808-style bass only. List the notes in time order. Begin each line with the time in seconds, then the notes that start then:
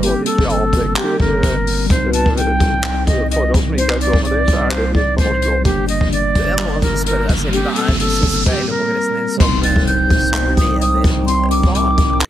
Already playing: G1
0.38 G1
0.73 G1
1.20 G1
1.43 G1
1.90 C2
2.26 C2
2.60 C2
3.07 C2
3.54 C2
4.13 C2
4.48 C2
4.95 C2
5.18 C2
5.65 G1
6.01 G1
6.35 G1
6.82 G1
7.29 G1
7.88 G1
8.23 G1
9.40 C2
9.76 C2
10.10 C2
10.57 C2
11.04 C2
11.63 C2
11.98 C2